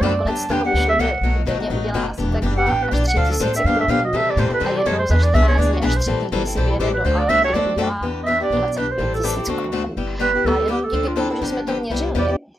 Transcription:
0.01 upright bass F#2, steel-string acoustic guitar D3 A3 C4 F#4 A4, clarinet D5
0.25 upright bass G2, steel-string acoustic guitar D3 F#3 B3 D4 G4, clarinet A5
0.49 upright bass E2, steel-string acoustic guitar D3 F#3 B3 D4 G4, clarinet G5
0.64 steel-string acoustic guitar B3 D4 G4, clarinet F#5
0.74 upright bass D2, steel-string acoustic guitar D3 F#3 B3 D4 G4
0.89 clarinet E5
0.98 upright bass C2, steel-string acoustic guitar D3 F#3 B3 D4 G4, clarinet F#5
1.21 upright bass B1, steel-string acoustic guitar B2 F#3 A3 D#4 F#4
1.46 upright bass G1, steel-string acoustic guitar B2 F#3 A3 D#4 F#4
1.60 steel-string acoustic guitar A3 D#4 F#4
1.70 upright bass A1, steel-string acoustic guitar B2 F#3 A3 D#4 F#4
1.94 upright bass F#1, steel-string acoustic guitar B2 F#3 A3 D#4 F#4
2.18 upright bass E1, steel-string acoustic guitar E3 B3 D4 G4
2.42 upright bass F#1, steel-string acoustic guitar E3 B3 D4 G4
2.55 steel-string acoustic guitar B3 D4 G4, clarinet F#5
2.66 upright bass A1, steel-string acoustic guitar E3 B3 D4 G4, clarinet G5
2.83 clarinet B4
2.91 upright bass B1, steel-string acoustic guitar E3 B3 D4 G4, clarinet D5
3.08 clarinet F#5
3.15 upright bass D2, steel-string acoustic guitar D3 F3 C4 D4 A4, clarinet F5
3.31 clarinet A4
3.40 upright bass A2, steel-string acoustic guitar D3 F3 C4 D4 A4, clarinet C5
3.56 steel-string acoustic guitar C4 D4, clarinet E5
3.64 upright bass G2, steel-string acoustic guitar D3 F3 B3 D4 G4, clarinet F5
3.80 clarinet E5
3.88 upright bass B2, steel-string acoustic guitar D3 F3 B3 D4 G4, clarinet F5
4.04 clarinet D#5
4.13 steel-string acoustic guitar C3 E3 G3 C4 E4 A4, upright bass C3, clarinet E5
4.30 clarinet D5
4.37 upright bass A2, steel-string acoustic guitar C3 E3 G3 C4 E4 A4, clarinet C5
4.50 steel-string acoustic guitar G3 C4 E4 A4, clarinet B4, muted upright bass stroke
4.60 upright bass G2, steel-string acoustic guitar C3 E3 G3 C4 E4 A4
4.64 clarinet C5
4.77 clarinet D5
4.85 upright bass F#2, steel-string acoustic guitar C3 E3 G3 C4 E4 A4, clarinet C#5
4.98 clarinet C5
5.10 upright bass E2, steel-string acoustic guitar E3 B3 D4 G#4, clarinet B4
5.23 clarinet D5
5.34 upright bass C2, steel-string acoustic guitar E3 B3 D4 G#4, clarinet E5
5.48 steel-string acoustic guitar B3 D4 G#4, clarinet C#5
5.58 upright bass D2, steel-string acoustic guitar E3 B3 D4 G#4, clarinet D5
5.73 clarinet F#4
5.82 upright bass B1, steel-string acoustic guitar E3 B3 D4 G#4, clarinet B4
5.96 clarinet C5
6.06 upright bass A1, steel-string acoustic guitar E3 G3 C4 E4 A4
6.20 muted upright bass stroke
6.32 upright bass G1, steel-string acoustic guitar E3 G3 C4 E4 A4
6.47 steel-string acoustic guitar C4 E4
6.55 upright bass B1, steel-string acoustic guitar E3 G3 C4 E4 A4, clarinet C5
6.70 clarinet E4
6.79 upright bass A1, steel-string acoustic guitar E3 G3 C4 E4 A4, clarinet G4
6.94 clarinet B4
7.05 upright bass D2, steel-string acoustic guitar D3 A3 C4 F#4 A4, clarinet C5
7.18 clarinet D5
7.29 upright bass C2, steel-string acoustic guitar D3 A3 C4 F#4 A4, clarinet E5
7.42 steel-string acoustic guitar C4 F#4 A4, clarinet C#5
7.53 upright bass E2, steel-string acoustic guitar D3 A3 C4 F#4 A4, clarinet D5
7.65 muted upright bass stroke
7.76 upright bass F#2, steel-string acoustic guitar D3 A3 C4 F#4 A4
8.01 upright bass E2, steel-string acoustic guitar E3 B3 D4 G4
8.23 steel-string acoustic guitar E3, clarinet D#5 E5
8.28 steel-string acoustic guitar B3 D4 G4
8.40 steel-string acoustic guitar B3 D4 G4, clarinet D5
8.50 upright bass B1, steel-string acoustic guitar E3 B3 D4 G4
8.76 steel-string acoustic guitar E3 B3 D4 G4, clarinet B4
8.91 clarinet C5
8.98 upright bass A1, steel-string acoustic guitar E3 G3 C4 E4 A4
9.15 clarinet A4
9.23 steel-string acoustic guitar E3 G3 C4 E4 A4, clarinet G4
9.35 steel-string acoustic guitar C4 E4 A4
9.47 upright bass D2, steel-string acoustic guitar D3 A3 C4 F#4 A4, clarinet F#4
9.72 steel-string acoustic guitar D3 A3 C4 F#4 A4
9.97 upright bass G1, steel-string acoustic guitar G3 B3 E4 G4
10.19 steel-string acoustic guitar G3 B3 E4 G4, clarinet B4
10.35 steel-string acoustic guitar B3 E4 G4
10.44 upright bass D2, steel-string acoustic guitar G3 B3 E4 G4, clarinet A4
10.68 steel-string acoustic guitar G3 B3 E4 G4, clarinet G4
10.84 clarinet A4
10.92 upright bass D2, steel-string acoustic guitar D3 F3 C4 D4 A4
11.08 clarinet F4
11.16 steel-string acoustic guitar D3 F3 C4 D4 A4, clarinet E4
11.30 steel-string acoustic guitar C4 D4 A4
11.41 upright bass G1, steel-string acoustic guitar D3 F3 B3 D4 G4
11.46 clarinet D4
11.67 steel-string acoustic guitar D3 F3 B3 D4 G4
11.90 upright bass C2, steel-string acoustic guitar C3 G3 B3 E4 G4
12.15 upright bass E2, steel-string acoustic guitar C3 G3 B3 E4 G4
12.19 clarinet D5
12.28 steel-string acoustic guitar B3 E4 G4
12.33 clarinet D5

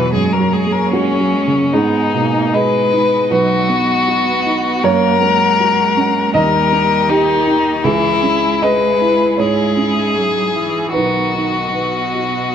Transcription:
Already playing: grand piano E2 B2 F#3 B3 F#4, cello E3, string section B3 F#4 B4, violin B4
0.13 grand piano F#2, cello G#3, string section A#3 G#4 C#5, violin G#4
0.33 cello F#3, violin A#4
0.40 grand piano F#3
0.53 cello G#3, violin G#4
0.66 grand piano G#4
0.72 cello F#3, violin A#4
0.92 cello G#3, grand piano A#3 F#4, violin C#4
1.14 cello F#3
1.20 grand piano F#3
1.33 cello G#3
1.47 grand piano C#3
1.54 cello F#3
1.73 grand piano G#2 G#4, string section G#3 G#4 D#5, cello B3, violin D#4
2.13 grand piano B2, cello A#3
2.53 cello G#3, grand piano G#4 D#5, violin B4
2.93 grand piano D#4
3.31 grand piano B1 B4, cello F#3, violin F#4, string section F#4
3.69 grand piano B3, cello B3
4.08 grand piano F#4
4.46 grand piano D#4
4.83 grand piano F#2 C#5, cello A#3, string section A#3 F#5, violin A#4
5.21 cello G#3, grand piano A#3
5.60 grand piano F#4
5.97 grand piano C#4
6.34 grand piano D#2 D#5, cello G3, string section G4 D#5, violin A#4
6.73 grand piano A#3
7.09 cello D#3, violin D#4, grand piano G4
7.47 grand piano D#4
7.84 grand piano C#2 G#4, cello E3, string section G#3 E4 G#4, violin E4
8.22 cello G#3, grand piano C#4
8.62 grand piano G#4 D#5, violin B4
9.01 grand piano E4
9.37 grand piano G#2 C#5, cello G#3, violin G#4
9.77 grand piano C#4
10.15 cello F#3, grand piano G#4
10.55 cello E3, grand piano E4
10.93 grand piano B1 B4, cello D#3, string section B3 F#4 D#5, violin F#4
11.34 grand piano D#4
11.74 cello B2, grand piano B4
12.15 grand piano F#4

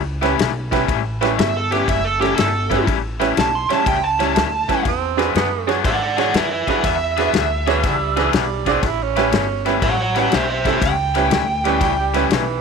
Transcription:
Already playing: upright bass C#2
0.21 overdriven electric guitar A2 G3 C#4 E4, grand piano C#4 E4 G4 B4, snare, ride
0.39 upright bass B1, snare, ride
0.71 overdriven electric guitar A2 G3 C#4 E4, grand piano C#4 E4 G4 B4, kick, snare, ride
0.88 upright bass A1, kick, ride
1.21 overdriven electric guitar A2 G3 C#4 E4, grand piano C#4 E4 G4 B4, snare, ride
1.39 upright bass G1, lead electric guitar E5, snare, ride
1.57 lead electric guitar A4
1.71 overdriven electric guitar A2 G3 C#4 E4, grand piano C#4 E4 G4 B4, lead electric guitar G4, snare, ride
1.88 upright bass F#1, lead electric guitar E5, kick, ride
2.05 lead electric guitar A4
2.20 overdriven electric guitar A2 G3 C#4 E4, grand piano C#4 E4 G4 A4, lead electric guitar G4, snare, ride
2.36 upright bass G1, lead electric guitar A4, snare, ride
2.70 overdriven electric guitar A2 G3 C#4 E4, grand piano C#4 E4 G4 B4, kick, snare, ride
2.87 upright bass A1, kick, ride
3.20 overdriven electric guitar A2 G3 C#4 E4, grand piano C#4 E4 G4 B4, snare, ride
3.37 upright bass B1, lead electric guitar A5, snare, ride
3.55 lead electric guitar C6
3.69 overdriven electric guitar A2 G3 C#4 E4, grand piano C#4 E4 G4 C#5, lead electric guitar A5, muted upright bass stroke, snare, ride
3.86 upright bass C#2, lead electric guitar G5, kick, ride
4.05 lead electric guitar A5
4.19 overdriven electric guitar A2 G3 C#4 E4, grand piano C#4 E4 G4 C#5, snare, ride
4.36 upright bass D2, snare, ride
4.68 overdriven electric guitar A2 G3 C#4 E4, grand piano C#4 E4 G4 B4, muted upright bass stroke, kick, snare, ride
4.85 upright bass E2, tenor saxophone C4, kick, ride
5.17 overdriven electric guitar E3 B3 D4 G#4, grand piano D4 F#4 G#4 B4, snare, ride
5.35 upright bass F#2, tenor saxophone B3, snare, ride
5.67 overdriven electric guitar E3 B3 D4 G#4, grand piano D4 F#4 G#4 C#5, snare, ride
5.84 upright bass G#2, lead electric guitar D5 F#5, kick, snare, ride
6.03 lead electric guitar D5 F#5
6.17 overdriven electric guitar E3 B3 D4 G#4, grand piano D4 F#4 G#4 C#5, lead electric guitar D5 F#5, snare, ride
6.34 upright bass F#2, lead electric guitar B4 E5, snare, ride
6.51 lead electric guitar B4 E5
6.67 overdriven electric guitar E3 B3 D4 G#4, grand piano D4 F#4 G#4 B4, lead electric guitar B4 E5, muted upright bass stroke, kick, snare, ride
6.83 upright bass E2, lead electric guitar E5, kick, snare, ride
7.17 overdriven electric guitar E3 B3 D4 G#4, grand piano D4 F#4 G#4 B4, snare, ride
7.34 upright bass D2, snare, ride
7.67 overdriven electric guitar E3 B3 D4 G#4, tenor saxophone E3, grand piano D4 F#4 G#4 C#5, snare, ride
7.83 upright bass C#2, tenor saxophone G3, kick, snare, ride
8.16 overdriven electric guitar E3 B3 D4 G#4, tenor saxophone E3, grand piano D4 F#4 G#4 B4, snare, ride
8.33 upright bass B1, snare, ride
8.37 tenor saxophone G3
8.66 overdriven electric guitar E3 B3 D4 G#4, grand piano D4 F#4 G#4 D5, kick, snare, ride
8.70 tenor saxophone C4
8.83 upright bass A1, tenor saxophone E4, kick, snare, ride
9.02 tenor saxophone C#4
9.16 overdriven electric guitar A2 G3 C#4 E4, grand piano C#4 E4 G4 B4, snare, ride
9.32 upright bass G1, snare, ride
9.66 overdriven electric guitar A2 G3 C#4 E4, grand piano C#4 E4 G4 B4, snare, ride
9.82 upright bass A1, lead electric guitar C#5 F#5, kick, ride
10.01 lead electric guitar C#5 F#5
10.15 overdriven electric guitar A2 G3 C#4 E4, grand piano C#4 E4 G4 B4, lead electric guitar C#5 F#5, snare, ride
10.32 upright bass B1, lead electric guitar C5 E5, snare, ride
10.50 lead electric guitar C5 E5
10.64 overdriven electric guitar A2 G3 C#4 E4, grand piano C#4 E4 G4 A4, lead electric guitar C5 E5, kick, snare, ride
10.81 upright bass C#2, lead electric guitar G5, kick, snare, ride
11.15 overdriven electric guitar A2 G3 C#4 E4, grand piano C#4 E4 G4 B4, snare, ride
11.31 upright bass D2, snare, ride
11.65 overdriven electric guitar A2 G3 C#4 E4, tenor saxophone G3, grand piano C#4 E4 G4 B4, snare, ride
11.81 upright bass C#2, kick, snare, ride
12.00 tenor saxophone G3
12.14 overdriven electric guitar A2 G3 C#4 E4, grand piano C#4 E4 G4 B4, snare, ride
12.30 upright bass B1, tenor saxophone E3, snare, ride

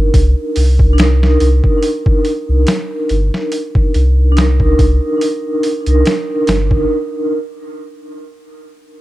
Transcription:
Already playing: vibraphone D4 D#4 A#4
0.14 sub bass C2, kick, open hi-hat
0.56 sub bass C2, open hi-hat
0.79 kick
0.93 vibraphone D4
0.98 vibraphone D#4, snare, open hi-hat
1.03 vibraphone A#4
1.23 snare
1.40 sub bass C2, open hi-hat
1.64 kick
1.83 open hi-hat
2.06 kick
2.25 open hi-hat
2.49 sub bass C2
2.67 snare, open hi-hat
3.09 sub bass G1, open hi-hat
3.34 snare
3.52 open hi-hat
3.75 kick
3.94 sub bass C2, open hi-hat
4.32 vibraphone D4
4.37 vibraphone D#4, snare, open hi-hat
4.41 vibraphone A#4
4.60 kick
4.79 sub bass C2, kick, open hi-hat
5.21 open hi-hat
5.63 open hi-hat
5.81 vibraphone D4
5.86 sub bass C2, vibraphone D#4, closed hi-hat
5.90 vibraphone A#4
6.06 snare, open hi-hat
6.47 sub bass G1, snare, open hi-hat
6.71 kick

